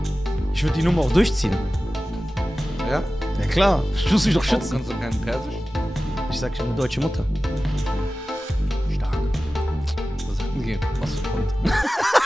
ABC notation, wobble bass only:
X:1
M:4/4
L:1/8
Q:"Swing 16ths" 1/4=142
K:Aphr
V:1 name="Wobble bass" clef=bass
G,,,4- G,,, G,,,2 G,,, | A,,,4 E,,,3 G,,,- | G,,,4- G,,, A,,,3 | A,,,4 E,,,3 A,,,- |
A,,,2 G,,,4 z2 | G,,,4 D,,3 F,,,- | F,,,4- F,,, G,,,3 |]